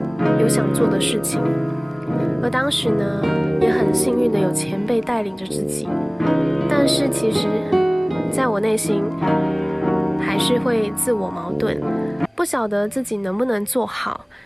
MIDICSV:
0, 0, Header, 1, 4, 480
1, 0, Start_track
1, 0, Tempo, 750000
1, 143, Time_signature, 4, 2, 24, 8
1, 7844, End_track
2, 0, Start_track
2, 0, Title_t, "Nylon-string guitar"
2, 0, Program_c, 0, 24
2, 2069, Note_on_c, 0, 70, 93
2, 2282, Note_off_c, 0, 70, 0
2, 2311, Note_on_c, 0, 66, 72
2, 3616, Note_off_c, 0, 66, 0
2, 4229, Note_on_c, 0, 64, 63
2, 4680, Note_off_c, 0, 64, 0
2, 4706, Note_on_c, 0, 68, 88
2, 4920, Note_off_c, 0, 68, 0
2, 4943, Note_on_c, 0, 66, 83
2, 5159, Note_off_c, 0, 66, 0
2, 5187, Note_on_c, 0, 68, 68
2, 5879, Note_off_c, 0, 68, 0
2, 7844, End_track
3, 0, Start_track
3, 0, Title_t, "Felt piano"
3, 0, Program_c, 1, 0
3, 0, Control_c, 1, 64, 127
3, 0, Note_on_c, 1, 50, 67
3, 0, Note_on_c, 1, 53, 73
3, 0, Note_on_c, 1, 57, 74
3, 0, Note_on_c, 1, 60, 74
3, 0, Note_on_c, 1, 64, 82
3, 85, Note_off_c, 1, 50, 0
3, 89, Note_off_c, 1, 53, 0
3, 95, Note_off_c, 1, 57, 0
3, 100, Note_off_c, 1, 60, 0
3, 105, Note_off_c, 1, 64, 0
3, 121, Note_on_c, 1, 49, 109
3, 132, Note_on_c, 1, 52, 99
3, 142, Note_on_c, 1, 56, 102
3, 150, Control_c, 1, 64, 0
3, 154, Note_on_c, 1, 59, 100
3, 162, Note_on_c, 1, 63, 126
3, 247, Control_c, 1, 64, 127
3, 404, Note_off_c, 1, 49, 0
3, 410, Note_off_c, 1, 52, 0
3, 415, Note_off_c, 1, 56, 0
3, 421, Note_off_c, 1, 59, 0
3, 425, Note_off_c, 1, 63, 0
3, 497, Note_on_c, 1, 49, 82
3, 508, Note_on_c, 1, 52, 78
3, 519, Note_on_c, 1, 56, 82
3, 526, Note_on_c, 1, 59, 81
3, 540, Note_on_c, 1, 63, 95
3, 773, Note_off_c, 1, 49, 0
3, 778, Note_off_c, 1, 52, 0
3, 784, Note_off_c, 1, 56, 0
3, 787, Note_off_c, 1, 59, 0
3, 794, Note_off_c, 1, 63, 0
3, 846, Note_on_c, 1, 49, 100
3, 856, Note_on_c, 1, 52, 81
3, 866, Note_on_c, 1, 56, 75
3, 875, Note_on_c, 1, 59, 73
3, 887, Note_on_c, 1, 63, 77
3, 922, Note_off_c, 1, 63, 0
3, 929, Note_on_c, 1, 64, 94
3, 1227, Note_off_c, 1, 49, 0
3, 1232, Note_off_c, 1, 52, 0
3, 1237, Note_off_c, 1, 56, 0
3, 1242, Note_off_c, 1, 59, 0
3, 1269, Note_off_c, 1, 64, 0
3, 1326, Note_on_c, 1, 49, 85
3, 1337, Note_on_c, 1, 52, 69
3, 1346, Note_on_c, 1, 56, 76
3, 1355, Note_on_c, 1, 59, 73
3, 1366, Note_on_c, 1, 63, 73
3, 1401, Note_off_c, 1, 63, 0
3, 1407, Note_on_c, 1, 64, 95
3, 1707, Note_off_c, 1, 49, 0
3, 1713, Note_off_c, 1, 52, 0
3, 1717, Note_off_c, 1, 56, 0
3, 1722, Note_off_c, 1, 59, 0
3, 1748, Note_off_c, 1, 64, 0
3, 1806, Note_on_c, 1, 49, 70
3, 1817, Note_on_c, 1, 52, 62
3, 1825, Note_on_c, 1, 56, 73
3, 1836, Note_on_c, 1, 59, 75
3, 1846, Note_on_c, 1, 64, 88
3, 2001, Note_off_c, 1, 49, 0
3, 2006, Note_off_c, 1, 52, 0
3, 2011, Note_off_c, 1, 56, 0
3, 2016, Note_off_c, 1, 59, 0
3, 2021, Note_off_c, 1, 64, 0
3, 2058, Note_on_c, 1, 51, 84
3, 2068, Note_on_c, 1, 54, 79
3, 2071, Control_c, 1, 64, 0
3, 2078, Note_on_c, 1, 58, 77
3, 2087, Note_on_c, 1, 61, 77
3, 2097, Note_on_c, 1, 63, 97
3, 2178, Control_c, 1, 64, 127
3, 2333, Note_off_c, 1, 51, 0
3, 2338, Note_off_c, 1, 54, 0
3, 2343, Note_off_c, 1, 58, 0
3, 2347, Note_off_c, 1, 61, 0
3, 2352, Note_off_c, 1, 63, 0
3, 2433, Note_on_c, 1, 51, 69
3, 2443, Note_on_c, 1, 54, 66
3, 2454, Note_on_c, 1, 58, 63
3, 2463, Note_on_c, 1, 61, 64
3, 2471, Note_on_c, 1, 63, 81
3, 2700, Note_off_c, 1, 51, 0
3, 2706, Note_off_c, 1, 54, 0
3, 2711, Note_off_c, 1, 58, 0
3, 2716, Note_off_c, 1, 61, 0
3, 2720, Note_off_c, 1, 63, 0
3, 2778, Note_on_c, 1, 51, 70
3, 2787, Note_on_c, 1, 54, 67
3, 2796, Note_on_c, 1, 58, 61
3, 2807, Note_on_c, 1, 61, 67
3, 2816, Note_on_c, 1, 63, 74
3, 3497, Note_off_c, 1, 51, 0
3, 3502, Note_off_c, 1, 54, 0
3, 3507, Note_off_c, 1, 58, 0
3, 3511, Control_c, 1, 64, 0
3, 3512, Note_off_c, 1, 61, 0
3, 3516, Note_off_c, 1, 63, 0
3, 3624, Control_c, 1, 64, 127
3, 3743, Note_on_c, 1, 53, 74
3, 3753, Note_on_c, 1, 57, 60
3, 3762, Note_on_c, 1, 60, 66
3, 3772, Note_on_c, 1, 62, 72
3, 3783, Note_on_c, 1, 64, 78
3, 3930, Note_off_c, 1, 53, 0
3, 3934, Note_off_c, 1, 57, 0
3, 3939, Note_off_c, 1, 60, 0
3, 3944, Note_off_c, 1, 62, 0
3, 3950, Note_off_c, 1, 64, 0
3, 3968, Note_on_c, 1, 52, 110
3, 3979, Note_on_c, 1, 56, 108
3, 3989, Note_on_c, 1, 59, 98
3, 3990, Control_c, 1, 64, 0
3, 3999, Note_on_c, 1, 61, 96
3, 4010, Note_on_c, 1, 63, 127
3, 4092, Control_c, 1, 64, 127
3, 4248, Note_off_c, 1, 52, 0
3, 4253, Note_off_c, 1, 56, 0
3, 4258, Note_off_c, 1, 59, 0
3, 4263, Note_off_c, 1, 61, 0
3, 4269, Note_off_c, 1, 63, 0
3, 4337, Note_on_c, 1, 52, 73
3, 4349, Note_on_c, 1, 56, 73
3, 4359, Note_on_c, 1, 59, 66
3, 4368, Note_on_c, 1, 61, 69
3, 4379, Note_on_c, 1, 75, 77
3, 4613, Note_off_c, 1, 52, 0
3, 4618, Note_off_c, 1, 56, 0
3, 4624, Note_off_c, 1, 59, 0
3, 4628, Note_off_c, 1, 61, 0
3, 4633, Note_off_c, 1, 75, 0
3, 4682, Note_on_c, 1, 52, 73
3, 4694, Note_on_c, 1, 56, 61
3, 4705, Note_on_c, 1, 59, 64
3, 4714, Note_on_c, 1, 61, 61
3, 4725, Note_on_c, 1, 62, 59
3, 4760, Note_off_c, 1, 62, 0
3, 4767, Note_on_c, 1, 63, 78
3, 5065, Note_off_c, 1, 52, 0
3, 5071, Note_off_c, 1, 56, 0
3, 5077, Note_off_c, 1, 59, 0
3, 5081, Note_off_c, 1, 61, 0
3, 5108, Note_off_c, 1, 63, 0
3, 5174, Note_on_c, 1, 52, 65
3, 5184, Note_on_c, 1, 56, 63
3, 5197, Note_on_c, 1, 59, 62
3, 5205, Note_on_c, 1, 61, 61
3, 5218, Note_on_c, 1, 63, 75
3, 5551, Note_off_c, 1, 52, 0
3, 5556, Note_off_c, 1, 56, 0
3, 5563, Note_off_c, 1, 59, 0
3, 5567, Note_off_c, 1, 61, 0
3, 5573, Note_off_c, 1, 63, 0
3, 5659, Note_on_c, 1, 52, 73
3, 5672, Note_on_c, 1, 56, 61
3, 5680, Note_on_c, 1, 59, 58
3, 5688, Note_on_c, 1, 61, 71
3, 5700, Note_on_c, 1, 64, 78
3, 5848, Note_off_c, 1, 52, 0
3, 5854, Note_off_c, 1, 56, 0
3, 5858, Note_off_c, 1, 59, 0
3, 5862, Note_off_c, 1, 61, 0
3, 5868, Note_off_c, 1, 64, 0
3, 5895, Note_on_c, 1, 51, 109
3, 5903, Note_on_c, 1, 54, 110
3, 5912, Control_c, 1, 64, 0
3, 5914, Note_on_c, 1, 58, 106
3, 5925, Note_on_c, 1, 61, 99
3, 5934, Note_on_c, 1, 63, 122
3, 6013, Control_c, 1, 64, 127
3, 6171, Note_off_c, 1, 51, 0
3, 6175, Note_off_c, 1, 54, 0
3, 6181, Note_off_c, 1, 58, 0
3, 6186, Note_off_c, 1, 61, 0
3, 6191, Note_off_c, 1, 63, 0
3, 6280, Note_on_c, 1, 51, 87
3, 6291, Note_on_c, 1, 54, 86
3, 6300, Note_on_c, 1, 58, 82
3, 6309, Note_on_c, 1, 61, 78
3, 6320, Note_on_c, 1, 66, 88
3, 6544, Note_off_c, 1, 51, 0
3, 6550, Note_off_c, 1, 54, 0
3, 6554, Note_off_c, 1, 58, 0
3, 6558, Note_off_c, 1, 61, 0
3, 6564, Note_off_c, 1, 66, 0
3, 6610, Note_on_c, 1, 51, 78
3, 6620, Note_on_c, 1, 54, 79
3, 6628, Note_on_c, 1, 58, 68
3, 6640, Note_on_c, 1, 61, 80
3, 6651, Note_on_c, 1, 66, 89
3, 7334, Note_off_c, 1, 51, 0
3, 7339, Note_off_c, 1, 54, 0
3, 7342, Note_off_c, 1, 58, 0
3, 7349, Note_off_c, 1, 61, 0
3, 7352, Control_c, 1, 64, 0
3, 7354, Note_off_c, 1, 66, 0
3, 7465, Control_c, 1, 64, 127
3, 7564, Note_on_c, 1, 50, 88
3, 7572, Note_on_c, 1, 53, 70
3, 7582, Note_on_c, 1, 57, 75
3, 7593, Note_on_c, 1, 60, 79
3, 7602, Note_on_c, 1, 64, 79
3, 7760, Note_off_c, 1, 50, 0
3, 7764, Note_off_c, 1, 53, 0
3, 7769, Note_off_c, 1, 57, 0
3, 7774, Note_off_c, 1, 60, 0
3, 7779, Note_off_c, 1, 64, 0
3, 7809, Note_on_c, 1, 49, 115
3, 7821, Note_on_c, 1, 52, 104
3, 7832, Control_c, 1, 64, 0
3, 7844, Note_off_c, 1, 49, 0
3, 7844, Note_off_c, 1, 52, 0
3, 7844, End_track
4, 0, Start_track
4, 0, Title_t, "Tuba"
4, 0, Program_c, 2, 58
4, 153, Note_on_c, 2, 37, 112
4, 977, Note_off_c, 2, 37, 0
4, 1353, Note_on_c, 2, 34, 90
4, 1576, Note_off_c, 2, 34, 0
4, 2075, Note_on_c, 2, 39, 108
4, 2898, Note_off_c, 2, 39, 0
4, 3514, Note_on_c, 2, 38, 100
4, 3736, Note_off_c, 2, 38, 0
4, 3751, Note_on_c, 2, 38, 89
4, 3875, Note_off_c, 2, 38, 0
4, 3992, Note_on_c, 2, 37, 110
4, 4816, Note_off_c, 2, 37, 0
4, 5191, Note_on_c, 2, 34, 87
4, 5415, Note_off_c, 2, 34, 0
4, 5913, Note_on_c, 2, 39, 100
4, 6737, Note_off_c, 2, 39, 0
4, 7350, Note_on_c, 2, 38, 109
4, 7574, Note_off_c, 2, 38, 0
4, 7591, Note_on_c, 2, 38, 82
4, 7715, Note_off_c, 2, 38, 0
4, 7844, End_track
0, 0, End_of_file